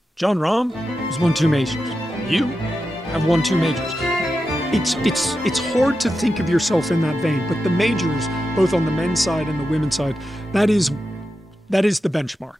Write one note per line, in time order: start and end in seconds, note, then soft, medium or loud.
0.70 2.07 A3 soft
0.70 2.08 E4 soft
0.70 2.09 E5 medium
0.70 0.85 A5 medium
0.74 0.83 A1 medium
0.74 0.82 A2 medium
0.74 0.95 A2 medium
0.74 0.85 A3 loud
0.74 0.86 C4 medium
0.74 0.85 A4 medium
0.87 0.91 B3 medium
0.87 0.98 E4 medium
0.87 0.98 C5 medium
0.87 0.91 B5 medium
0.97 1.06 A1 medium
0.97 1.06 A2 medium
0.97 1.19 A2 medium
0.97 1.05 C4 medium
0.97 1.10 C4 medium
0.97 1.10 A4 medium
0.97 1.21 C6 loud
1.10 1.21 E4 medium
1.10 1.21 C5 medium
1.20 1.29 A1 medium
1.20 1.29 A2 medium
1.20 1.42 A2 medium
1.20 1.32 C4 medium
1.20 1.43 D4 medium
1.20 1.32 A4 medium
1.20 1.44 D6 loud
1.31 1.44 E4 medium
1.31 1.43 C5 medium
1.43 1.53 A1 medium
1.43 1.52 A2 medium
1.43 1.65 A2 medium
1.43 1.68 C4 medium
1.43 1.56 C4 medium
1.43 1.55 A4 medium
1.43 1.51 C6 medium
1.54 1.67 E4 medium
1.54 1.67 C5 medium
1.66 1.75 A1 medium
1.66 1.74 A2 medium
1.66 1.88 A2 medium
1.66 1.93 B3 medium
1.66 1.78 C4 medium
1.66 1.77 A4 medium
1.66 1.90 B5 loud
1.77 1.91 E4 medium
1.77 1.90 C5 medium
1.88 1.99 A1 medium
1.88 1.98 A2 medium
1.88 2.11 A2 medium
1.88 2.15 A3 medium
1.88 2.02 C4 medium
1.88 2.01 A4 medium
1.88 2.13 A5 loud
1.98 2.11 C5 medium
2.02 2.14 E4 medium
2.09 2.21 A2 medium
2.09 3.46 B3 medium
2.09 2.24 D4 medium
2.09 3.46 G4 medium
2.09 2.22 B4 medium
2.09 3.47 D5 medium
2.09 2.47 G5 medium
2.13 2.21 A1 medium
2.13 2.34 A2 medium
2.13 2.48 G3 loud
2.23 2.36 G4 medium
2.23 2.35 D5 medium
2.34 2.45 A1 medium
2.34 2.44 A2 medium
2.34 2.58 A2 medium
2.34 2.48 D4 medium
2.34 2.47 B4 medium
2.46 2.59 F3 medium
2.46 2.60 G4 medium
2.46 2.58 D5 medium
2.46 2.53 F5 medium
2.56 2.68 A1 medium
2.56 2.67 A2 medium
2.56 2.85 E3 medium
2.56 2.70 D4 medium
2.56 2.68 B4 medium
2.56 2.82 E5 loud
2.60 2.81 A2 medium
2.67 2.82 G4 medium
2.67 2.81 D5 medium
2.80 2.91 A1 medium
2.80 2.90 A2 medium
2.80 3.04 A2 medium
2.80 3.08 F3 medium
2.80 2.93 D4 medium
2.80 2.93 B4 medium
2.80 3.05 F5 loud
2.91 3.05 G4 medium
2.91 3.04 D5 medium
3.03 3.14 A1 medium
3.03 3.13 A2 medium
3.03 3.26 A2 medium
3.03 3.19 G3 medium
3.03 3.16 D4 medium
3.03 3.15 B4 medium
3.03 3.16 G5 loud
3.13 3.28 G4 medium
3.13 3.27 D5 medium
3.13 3.28 A5 loud
3.17 3.29 A3 medium
3.26 3.37 A1 medium
3.26 3.37 A2 medium
3.26 3.50 A2 medium
3.26 3.40 D4 medium
3.26 3.39 B4 medium
3.26 3.51 B5 loud
3.30 3.55 B3 loud
3.38 3.51 G4 medium
3.38 3.51 D5 medium
3.47 4.42 C4 medium
3.47 4.43 G4 medium
3.47 3.61 C5 medium
3.47 4.44 E5 medium
3.47 3.63 C6 loud
3.51 3.60 C2 medium
3.51 3.72 C3 medium
3.51 3.60 C3 medium
3.51 3.66 C4 loud
3.51 3.62 E4 medium
3.60 3.75 G4 medium
3.60 3.73 E5 medium
3.60 3.75 D6 loud
3.64 3.74 D4 medium
3.72 3.84 C2 medium
3.72 3.96 C3 medium
3.72 3.83 C3 medium
3.72 3.83 E4 medium
3.72 3.87 E4 medium
3.72 3.86 C5 medium
3.72 3.98 E6 loud
3.86 3.99 G4 medium
3.86 3.98 E5 medium
3.98 4.07 C2 medium
3.98 4.20 C3 medium
3.98 4.07 C3 medium
3.98 4.10 E4 medium
3.98 4.25 F4 loud
3.98 4.09 C5 medium
3.98 4.22 F6 loud
4.10 4.23 G4 medium
4.10 4.23 E5 medium
4.22 4.31 C2 medium
4.22 4.31 C3 medium
4.22 4.45 C3 medium
4.22 4.47 E4 loud
4.22 4.35 E4 medium
4.22 4.35 C5 medium
4.22 4.31 E6 loud
4.35 4.48 G4 medium
4.35 4.47 E5 medium
4.42 4.92 A3 medium
4.42 4.94 F4 medium
4.42 4.95 F5 medium
4.47 4.56 D2 medium
4.47 4.70 D3 medium
4.47 4.56 D3 medium
4.47 4.58 D4 medium
4.47 4.59 D4 medium
4.47 4.59 A4 medium
4.47 4.59 D6 loud
4.59 4.73 C4 medium
4.59 4.73 F4 medium
4.59 4.72 D5 medium
4.59 4.73 C6 loud
4.72 4.81 D2 medium
4.72 4.95 D3 medium
4.72 4.81 D3 medium
4.72 4.96 B3 loud
4.72 4.85 D4 medium
4.72 4.85 A4 medium
4.72 4.81 B5 loud
4.84 4.98 F4 medium
4.84 4.97 D5 medium
4.94 6.01 A3 medium
4.94 5.09 C4 loud
4.94 5.10 C4 medium
4.94 6.02 E4 medium
4.94 6.03 C5 medium
4.94 5.02 C6 loud
4.98 5.06 E1 loud
4.98 5.21 E2 medium
4.98 5.06 E2 medium
4.98 5.10 A4 medium
5.10 5.38 D4 medium
5.10 5.23 E4 medium
5.10 5.24 C5 medium
5.10 5.18 D6 loud
5.23 5.32 E1 medium
5.23 5.32 E2 medium
5.23 5.48 E2 medium
5.23 5.37 C4 medium
5.23 5.37 A4 medium
5.36 5.51 C4 medium
5.36 5.50 E4 medium
5.36 5.50 C5 medium
5.36 5.51 C6 loud
5.49 5.59 E1 medium
5.49 5.59 E2 medium
5.49 5.76 E2 medium
5.49 5.79 B3 medium
5.49 5.63 C4 medium
5.49 5.63 A4 medium
5.49 5.77 B5 loud
5.62 5.78 E4 medium
5.62 5.77 C5 medium
5.76 5.87 E1 medium
5.76 5.86 E2 medium
5.76 6.04 E2 medium
5.76 6.05 A3 medium
5.76 5.92 C4 medium
5.76 5.92 A4 medium
5.76 6.05 A5 loud
5.91 6.05 E4 medium
5.91 6.06 C5 medium
6.03 6.15 E2 medium
6.03 6.66 G#3 medium
6.03 6.63 B3 medium
6.03 6.64 E4 medium
6.03 6.20 E4 medium
6.03 6.20 B4 medium
6.03 6.65 D5 medium
6.03 6.65 G#5 loud
6.07 6.15 E1 medium
6.07 6.34 E2 medium
6.21 6.37 D4 medium
6.21 6.36 G#4 medium
6.35 6.45 E1 medium
6.35 6.44 E2 medium
6.35 6.64 E2 medium
6.35 6.52 E4 medium
6.35 6.51 B4 medium
6.51 6.67 D4 medium
6.51 6.67 G#4 medium
6.66 11.16 A1 medium
6.66 11.15 A2 medium
6.66 11.19 A2 medium
6.66 11.16 C4 medium
6.66 11.16 E4 medium
6.66 11.15 A4 medium
6.66 11.15 C6 medium
6.75 11.26 A3 medium
6.82 11.33 C4 medium
6.89 11.40 E4 medium
6.96 11.47 E5 medium